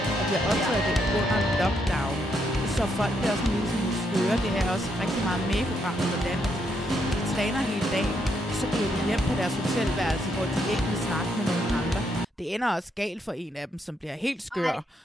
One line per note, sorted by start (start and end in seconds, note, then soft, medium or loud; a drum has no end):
0.00 0.50 G#2 medium
0.00 0.78 C5 medium
0.04 0.23 G#1 loud
0.04 0.50 D#3 medium
0.04 0.28 G#3 medium
0.04 0.28 C4 loud
0.04 0.26 D#4 loud
0.04 0.25 G#4 loud
0.04 crash medium
0.26 0.48 G#3 medium
0.26 0.49 C4 medium
0.26 0.50 D#4 medium
0.26 0.51 G#4 medium
0.26 crash medium
0.41 0.57 D#1 medium
0.49 0.74 G#3 medium
0.49 0.73 C4 medium
0.49 0.72 D#4 medium
0.49 0.71 G#4 medium
0.49 snare loud
0.49 crash medium
0.72 0.91 G#1 medium
0.72 0.95 G#3 medium
0.72 0.95 C4 medium
0.72 0.94 D#4 medium
0.72 0.94 G#4 medium
0.72 0.97 D#5 medium
0.72 crash medium
0.94 1.22 A#1 medium
0.94 1.63 A#2 medium
0.94 1.64 F3 medium
0.94 1.39 A#3 medium
0.94 1.40 D4 medium
0.94 1.41 F4 loud
0.94 1.42 A#4 loud
0.94 1.61 D5 medium
0.94 kick loud
1.07 kick medium
1.19 mid tom medium
1.30 1.56 G1 loud
1.30 mid tom medium
1.40 1.64 A#3 medium
1.40 1.63 D4 medium
1.40 1.62 F4 medium
1.40 1.61 A#4 medium
1.40 mid tom medium
1.53 mid tom medium
1.62 1.73 A#1 medium
1.62 1.86 A#3 medium
1.62 1.85 D4 medium
1.62 1.85 F4 medium
1.62 1.84 A#4 medium
1.62 floor tom loud
1.76 floor tom medium
1.86 2.32 C2 medium
1.86 2.04 C2 medium
1.86 2.30 G2 medium
1.86 2.09 C3 medium
1.86 2.08 G3 medium
1.86 2.08 D#4 medium
1.86 kick medium
1.86 open hi-hat medium
2.08 2.29 C2 medium
2.08 2.30 G2 medium
2.08 2.31 C3 soft
2.08 2.32 G3 medium
2.08 2.33 D#4 medium
2.08 open hi-hat soft
2.30 2.53 C2 medium
2.30 2.54 G2 medium
2.30 2.53 C3 medium
2.30 2.58 C3 medium
2.30 2.53 G3 medium
2.30 2.54 D#4 medium
2.30 snare medium
2.30 open hi-hat medium
2.54 3.01 C2 medium
2.54 2.76 G2 medium
2.54 2.77 C3 medium
2.54 2.78 G3 medium
2.54 2.78 D#4 medium
2.54 kick medium
2.54 open hi-hat soft
2.67 2.84 G1 medium
2.76 2.99 C2 medium
2.76 3.01 G2 medium
2.76 3.00 C3 medium
2.76 2.99 G3 medium
2.76 2.99 D#4 medium
2.76 kick loud
2.76 open hi-hat medium
3.00 3.27 C2 medium
3.00 3.46 C2 medium
3.00 3.21 G2 medium
3.00 3.23 C3 medium
3.00 3.23 G3 medium
3.00 3.24 D#4 medium
3.00 open hi-hat soft
3.22 3.45 C2 medium
3.22 3.45 G2 medium
3.22 3.45 C3 medium
3.22 3.45 G3 medium
3.22 3.45 D#4 medium
3.22 snare medium
3.22 open hi-hat medium
3.35 3.44 A#1 medium
3.44 3.98 A#1 medium
3.44 3.67 A#2 medium
3.44 3.68 F3 medium
3.44 3.67 A#3 medium
3.44 3.67 D#4 medium
3.44 3.69 F4 medium
3.44 3.69 A#4 medium
3.44 kick medium
3.44 open hi-hat soft
3.49 3.66 A#2 medium
3.67 4.14 A#2 medium
3.67 4.17 F3 medium
3.67 3.92 A#3 medium
3.67 3.91 D#4 medium
3.67 3.92 F4 medium
3.67 3.90 A#4 medium
3.67 open hi-hat medium
3.91 4.13 A#2 medium
3.91 4.14 F3 medium
3.91 4.12 A#3 soft
3.91 4.13 D#4 medium
3.91 4.14 F4 medium
3.91 4.14 A#4 medium
3.91 open hi-hat soft
4.13 4.36 A#2 medium
4.13 4.41 A#2 medium
4.13 4.37 F3 medium
4.13 4.36 A#3 medium
4.13 4.36 D#4 medium
4.13 4.36 F4 medium
4.13 4.35 A#4 medium
4.13 snare medium
4.13 open hi-hat medium
4.36 4.83 A#2 medium
4.36 4.82 F3 medium
4.36 4.58 A#3 medium
4.36 4.59 D#4 medium
4.36 4.59 F4 medium
4.36 4.61 A#4 medium
4.36 kick medium
4.36 open hi-hat soft
4.50 4.67 F1 medium
4.59 4.83 A#2 medium
4.59 4.83 F3 medium
4.59 4.82 A#3 medium
4.59 4.82 D#4 medium
4.59 4.82 F4 medium
4.59 4.81 A#4 medium
4.59 kick loud
4.59 open hi-hat medium
4.82 5.10 A#1 medium
4.82 5.30 A#2 medium
4.82 5.30 F3 medium
4.82 5.03 A#3 medium
4.82 5.04 D#4 medium
4.82 5.05 F4 medium
4.82 5.05 A#4 medium
4.82 open hi-hat soft
5.04 5.28 A#2 medium
5.04 5.30 F3 medium
5.04 5.28 A#3 medium
5.04 5.28 D#4 medium
5.04 5.28 F4 medium
5.04 5.27 A#4 medium
5.04 snare medium
5.04 open hi-hat medium
5.08 5.30 A#3 medium
5.19 5.44 G#1 medium
5.28 5.51 A#2 medium
5.28 5.52 F3 medium
5.28 5.51 A#3 soft
5.28 5.51 D#4 medium
5.28 5.51 F4 medium
5.28 5.50 A#4 medium
5.28 open hi-hat soft
5.51 5.70 F1 medium
5.51 5.98 F2 medium
5.51 5.98 C3 medium
5.51 5.74 F3 medium
5.51 5.73 G#3 medium
5.51 5.73 C4 medium
5.51 5.71 F4 medium
5.51 kick medium
5.51 open hi-hat medium
5.72 5.97 F2 medium
5.72 5.95 F3 soft
5.72 5.96 G#3 medium
5.72 5.97 C4 medium
5.72 5.97 F4 medium
5.72 open hi-hat soft
5.77 5.98 C3 medium
5.97 6.24 F2 medium
5.97 6.20 F2 medium
5.97 6.21 C3 medium
5.97 6.20 F3 medium
5.97 6.20 G#3 medium
5.97 6.20 C4 medium
5.97 6.18 F4 medium
5.97 snare medium
5.97 open hi-hat medium
6.19 6.67 F2 medium
6.19 6.66 C3 medium
6.19 6.42 F3 medium
6.19 6.43 G#3 medium
6.19 6.44 C4 medium
6.19 6.44 F4 medium
6.19 kick medium
6.19 open hi-hat soft
6.33 6.50 C2 medium
6.43 6.65 F2 medium
6.43 6.66 C3 medium
6.43 6.65 F3 medium
6.43 6.65 G#3 medium
6.43 6.65 C4 medium
6.43 6.64 F4 medium
6.43 kick medium
6.43 open hi-hat medium
6.65 6.93 F1 medium
6.65 7.12 F2 medium
6.65 7.12 C3 medium
6.65 6.87 F3 medium
6.65 6.89 G#3 medium
6.65 6.90 C4 medium
6.65 6.89 F4 medium
6.65 open hi-hat soft
6.88 7.11 F2 medium
6.88 7.11 C3 medium
6.88 7.11 F3 medium
6.88 7.11 G#3 medium
6.88 7.11 C4 medium
6.88 7.10 F4 medium
6.88 snare medium
6.88 open hi-hat medium
7.00 7.09 G1 medium
7.11 7.64 G#1 medium
7.11 7.33 G#2 medium
7.11 7.33 D#3 medium
7.11 7.34 G#3 medium
7.11 7.35 C4 medium
7.11 7.36 D#4 medium
7.11 7.35 G#4 medium
7.11 kick medium
7.11 open hi-hat soft
7.34 7.81 G#2 medium
7.34 7.81 D#3 medium
7.34 7.58 G#3 medium
7.34 7.58 C4 medium
7.34 7.58 D#4 medium
7.34 7.56 G#4 medium
7.34 open hi-hat medium
7.57 7.79 G#2 medium
7.57 7.79 D#3 medium
7.57 7.78 G#3 soft
7.57 7.79 C4 soft
7.57 7.80 D#4 medium
7.57 7.80 G#4 medium
7.57 open hi-hat soft
7.80 8.02 G#2 medium
7.80 8.08 G#2 medium
7.80 8.02 D#3 medium
7.80 8.02 G#3 medium
7.80 8.02 C4 medium
7.80 8.03 D#4 medium
7.80 8.01 G#4 medium
7.80 snare medium
7.80 open hi-hat medium
8.02 8.49 G#2 medium
8.02 8.49 D#3 medium
8.02 8.23 G#3 medium
8.02 8.24 C4 medium
8.02 8.25 D#4 medium
8.02 8.26 G#4 medium
8.02 kick medium
8.02 open hi-hat soft
8.15 8.33 D#1 medium
8.25 8.48 G#2 medium
8.25 8.49 D#3 medium
8.25 8.49 G#3 medium
8.25 8.48 C4 medium
8.25 8.49 D#4 medium
8.25 8.47 G#4 medium
8.25 kick medium
8.25 open hi-hat medium
8.48 8.76 G#1 medium
8.48 8.96 G#2 medium
8.48 8.96 D#3 medium
8.48 8.71 G#3 medium
8.48 8.72 C4 medium
8.48 8.73 D#4 medium
8.48 8.73 G#4 medium
8.48 open hi-hat soft
8.72 8.94 G#2 medium
8.72 8.94 D#3 medium
8.72 8.97 G#3 medium
8.72 8.95 C4 medium
8.72 8.96 D#4 medium
8.72 8.94 G#4 medium
8.72 snare loud
8.72 open hi-hat medium
8.84 9.10 F1 medium
8.95 9.17 G#2 medium
8.95 9.17 D#3 medium
8.95 9.18 G#3 medium
8.95 9.18 C4 medium
8.95 9.20 D#4 medium
8.95 9.17 G#4 medium
8.95 open hi-hat soft
9.18 9.64 C2 medium
9.18 9.36 C2 medium
9.18 9.63 G2 medium
9.18 9.41 C3 medium
9.18 9.40 G3 medium
9.18 9.40 D#4 medium
9.18 kick medium
9.18 open hi-hat medium
9.41 9.62 C2 medium
9.41 9.63 G2 medium
9.41 9.63 C3 soft
9.41 9.64 G3 medium
9.41 9.66 D#4 medium
9.41 open hi-hat soft
9.63 9.86 C2 medium
9.63 9.87 G2 medium
9.63 9.86 C3 medium
9.63 9.91 C3 medium
9.63 9.86 G3 medium
9.63 9.85 D#4 medium
9.63 snare medium
9.63 open hi-hat medium
9.86 10.32 C2 medium
9.86 10.07 G2 medium
9.86 10.08 C3 medium
9.86 10.09 G3 medium
9.86 10.10 D#4 medium
9.86 kick medium
9.86 open hi-hat soft
9.99 10.16 G1 medium
10.09 10.31 C2 medium
10.09 10.31 G2 medium
10.09 10.30 C3 medium
10.09 10.30 G3 medium
10.09 10.29 D#4 medium
10.09 kick medium
10.09 open hi-hat medium
10.30 10.77 C2 medium
10.30 10.59 C2 medium
10.30 10.52 G2 medium
10.30 10.53 C3 medium
10.30 10.54 G3 medium
10.30 10.55 D#4 medium
10.30 open hi-hat soft
10.54 10.77 C2 medium
10.54 10.76 G2 medium
10.54 10.77 C3 medium
10.54 10.77 G3 medium
10.54 10.76 D#4 medium
10.54 snare medium
10.54 open hi-hat medium
10.67 10.76 A#1 medium
10.77 11.30 A#1 medium
10.77 10.99 A#2 medium
10.77 11.00 F3 medium
10.77 11.00 A#3 medium
10.77 11.00 D#4 medium
10.77 11.02 F4 medium
10.77 11.01 A#4 medium
10.77 kick medium
10.77 open hi-hat soft
11.00 11.46 A#2 medium
11.00 11.49 F3 medium
11.00 11.24 A#3 medium
11.00 11.23 D#4 medium
11.00 11.23 F4 medium
11.00 11.22 A#4 medium
11.00 open hi-hat medium
11.23 11.46 A#2 medium
11.23 11.47 F3 medium
11.23 11.44 A#3 soft
11.23 11.45 D#4 medium
11.23 11.47 F4 medium
11.23 11.46 A#4 medium
11.23 open hi-hat soft
11.45 11.68 A#2 medium
11.45 11.73 A#2 medium
11.45 11.69 F3 medium
11.45 11.69 A#3 medium
11.45 11.68 D#4 medium
11.45 11.67 F4 medium
11.45 11.67 A#4 medium
11.45 snare loud
11.45 open hi-hat medium
11.69 12.14 A#2 medium
11.69 12.15 F3 medium
11.69 11.89 A#3 medium
11.69 11.90 D#4 medium
11.69 11.91 F4 medium
11.69 11.91 A#4 medium
11.69 kick medium
11.69 open hi-hat soft
11.81 11.98 F1 medium
11.90 12.14 A#2 medium
11.90 12.14 F3 medium
11.90 12.14 A#3 medium
11.90 12.14 D#4 medium
11.90 12.13 F4 medium
11.90 12.12 A#4 medium
11.90 kick medium
11.90 open hi-hat medium
12.13 12.25 A#1 medium
12.13 12.25 A#2 medium
12.13 12.25 F3 medium
12.13 12.25 A#3 medium
12.13 12.25 D#4 medium
12.13 12.25 F4 medium
12.13 12.25 A#4 medium
12.13 open hi-hat soft